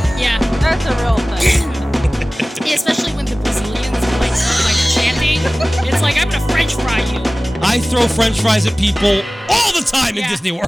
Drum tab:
CC |--------------------------------|--------------------------------|--------------------------------|--------------------------------|
HH |x---x---x---x---x---x---x---x---|x---x---x---x---o---x---x---x-x-|x---x---x---x---x---xxx-x---x---|x---x---x---x---o---x---x---x---|
SD |--------o-o---o---o-----o-o-----|--------o---o-----o---o-----o-o-|--------o-o---o---o-ooo-o-o-----|--------o---o-----o---o-----o-o-|
BD |o-----------o---------o-------o-|o---------o---------------------|o-----------o-----------------o-|o---------o---------o-----o-----|

CC |--------------------------------|----------------------------x---|--------------------------------|
HH |x---x---x---x---x---x---x---x---|x---x---x---x---x---x-x---x-----|--------------------------------|
SD |--------o-o---o---o-----o-o-----|--------o---o-------------------|--------------------------------|
BD |o-----------o---------o-------o-|o---------o-----o-----o-----o---|--------------------------------|